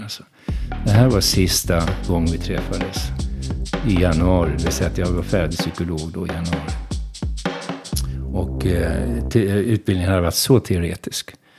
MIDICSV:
0, 0, Header, 1, 3, 480
1, 0, Start_track
1, 0, Key_signature, -3, "minor"
1, 0, Tempo, 465116
1, 494, Time_signature, 4, 2, 24, 8
1, 11025, End_track
2, 0, Start_track
2, 0, Title_t, "Detuned saw bass"
2, 0, Program_c, 0, 39
2, 503, Note_on_c, 0, 27, 99
2, 1596, Note_off_c, 0, 27, 0
2, 1697, Note_on_c, 0, 31, 88
2, 2165, Note_off_c, 0, 31, 0
2, 2178, Note_on_c, 0, 29, 93
2, 2886, Note_off_c, 0, 29, 0
2, 3134, Note_on_c, 0, 36, 85
2, 3752, Note_off_c, 0, 36, 0
2, 3853, Note_on_c, 0, 29, 97
2, 4323, Note_off_c, 0, 29, 0
2, 4338, Note_on_c, 0, 36, 98
2, 4714, Note_off_c, 0, 36, 0
2, 4730, Note_on_c, 0, 36, 104
2, 5043, Note_off_c, 0, 36, 0
2, 5056, Note_on_c, 0, 31, 85
2, 5673, Note_off_c, 0, 31, 0
2, 8182, Note_on_c, 0, 36, 98
2, 9577, Note_off_c, 0, 36, 0
2, 11025, End_track
3, 0, Start_track
3, 0, Title_t, "Drums"
3, 501, Note_on_c, 9, 36, 110
3, 604, Note_off_c, 9, 36, 0
3, 740, Note_on_c, 9, 37, 32
3, 843, Note_off_c, 9, 37, 0
3, 899, Note_on_c, 9, 82, 54
3, 978, Note_on_c, 9, 38, 99
3, 1002, Note_off_c, 9, 82, 0
3, 1081, Note_off_c, 9, 38, 0
3, 1138, Note_on_c, 9, 36, 98
3, 1138, Note_on_c, 9, 82, 46
3, 1241, Note_off_c, 9, 36, 0
3, 1241, Note_off_c, 9, 82, 0
3, 1376, Note_on_c, 9, 82, 53
3, 1378, Note_on_c, 9, 36, 104
3, 1479, Note_off_c, 9, 82, 0
3, 1481, Note_off_c, 9, 36, 0
3, 1620, Note_on_c, 9, 82, 43
3, 1723, Note_off_c, 9, 82, 0
3, 1859, Note_on_c, 9, 82, 52
3, 1935, Note_on_c, 9, 38, 97
3, 1962, Note_off_c, 9, 82, 0
3, 2038, Note_off_c, 9, 38, 0
3, 2098, Note_on_c, 9, 82, 31
3, 2202, Note_off_c, 9, 82, 0
3, 2339, Note_on_c, 9, 82, 59
3, 2443, Note_off_c, 9, 82, 0
3, 2659, Note_on_c, 9, 37, 31
3, 2659, Note_on_c, 9, 38, 55
3, 2762, Note_off_c, 9, 37, 0
3, 2762, Note_off_c, 9, 38, 0
3, 2816, Note_on_c, 9, 82, 55
3, 2897, Note_on_c, 9, 38, 102
3, 2919, Note_off_c, 9, 82, 0
3, 3001, Note_off_c, 9, 38, 0
3, 3056, Note_on_c, 9, 36, 102
3, 3058, Note_on_c, 9, 37, 35
3, 3058, Note_on_c, 9, 82, 46
3, 3159, Note_off_c, 9, 36, 0
3, 3161, Note_off_c, 9, 37, 0
3, 3161, Note_off_c, 9, 82, 0
3, 3294, Note_on_c, 9, 82, 51
3, 3296, Note_on_c, 9, 36, 104
3, 3398, Note_off_c, 9, 82, 0
3, 3399, Note_off_c, 9, 36, 0
3, 3533, Note_on_c, 9, 82, 46
3, 3617, Note_on_c, 9, 36, 109
3, 3636, Note_off_c, 9, 82, 0
3, 3720, Note_off_c, 9, 36, 0
3, 3774, Note_on_c, 9, 82, 55
3, 3854, Note_on_c, 9, 38, 103
3, 3877, Note_off_c, 9, 82, 0
3, 3957, Note_off_c, 9, 38, 0
3, 4014, Note_on_c, 9, 82, 33
3, 4091, Note_on_c, 9, 38, 61
3, 4117, Note_off_c, 9, 82, 0
3, 4194, Note_off_c, 9, 38, 0
3, 4252, Note_on_c, 9, 82, 59
3, 4336, Note_on_c, 9, 36, 114
3, 4356, Note_off_c, 9, 82, 0
3, 4439, Note_off_c, 9, 36, 0
3, 4575, Note_on_c, 9, 37, 31
3, 4678, Note_off_c, 9, 37, 0
3, 4733, Note_on_c, 9, 82, 60
3, 4814, Note_on_c, 9, 38, 107
3, 4836, Note_off_c, 9, 82, 0
3, 4917, Note_off_c, 9, 38, 0
3, 4970, Note_on_c, 9, 82, 45
3, 4974, Note_on_c, 9, 36, 104
3, 5074, Note_off_c, 9, 82, 0
3, 5077, Note_off_c, 9, 36, 0
3, 5210, Note_on_c, 9, 82, 51
3, 5214, Note_on_c, 9, 36, 104
3, 5313, Note_off_c, 9, 82, 0
3, 5317, Note_off_c, 9, 36, 0
3, 5455, Note_on_c, 9, 82, 45
3, 5558, Note_off_c, 9, 82, 0
3, 5692, Note_on_c, 9, 82, 55
3, 5774, Note_on_c, 9, 38, 107
3, 5795, Note_off_c, 9, 82, 0
3, 5877, Note_off_c, 9, 38, 0
3, 5929, Note_on_c, 9, 82, 32
3, 6032, Note_off_c, 9, 82, 0
3, 6170, Note_on_c, 9, 82, 59
3, 6273, Note_off_c, 9, 82, 0
3, 6494, Note_on_c, 9, 37, 29
3, 6494, Note_on_c, 9, 38, 56
3, 6597, Note_off_c, 9, 37, 0
3, 6597, Note_off_c, 9, 38, 0
3, 6657, Note_on_c, 9, 82, 59
3, 6735, Note_on_c, 9, 38, 105
3, 6760, Note_off_c, 9, 82, 0
3, 6838, Note_off_c, 9, 38, 0
3, 6894, Note_on_c, 9, 36, 102
3, 6895, Note_on_c, 9, 37, 33
3, 6895, Note_on_c, 9, 82, 46
3, 6997, Note_off_c, 9, 36, 0
3, 6998, Note_off_c, 9, 37, 0
3, 6998, Note_off_c, 9, 82, 0
3, 7133, Note_on_c, 9, 36, 110
3, 7135, Note_on_c, 9, 82, 51
3, 7237, Note_off_c, 9, 36, 0
3, 7238, Note_off_c, 9, 82, 0
3, 7374, Note_on_c, 9, 82, 43
3, 7457, Note_on_c, 9, 36, 116
3, 7478, Note_off_c, 9, 82, 0
3, 7560, Note_off_c, 9, 36, 0
3, 7612, Note_on_c, 9, 82, 53
3, 7693, Note_on_c, 9, 38, 114
3, 7716, Note_off_c, 9, 82, 0
3, 7797, Note_off_c, 9, 38, 0
3, 7856, Note_on_c, 9, 82, 30
3, 7937, Note_on_c, 9, 38, 60
3, 7960, Note_off_c, 9, 82, 0
3, 8041, Note_off_c, 9, 38, 0
3, 8099, Note_on_c, 9, 82, 57
3, 8180, Note_on_c, 9, 36, 108
3, 8203, Note_off_c, 9, 82, 0
3, 8283, Note_off_c, 9, 36, 0
3, 11025, End_track
0, 0, End_of_file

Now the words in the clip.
Alltså. det här var sista gången vi träffades i januari, det vill säga att jag var färdig psykolog då i januari. Och eh, utbildningen hade varit så teoretisk.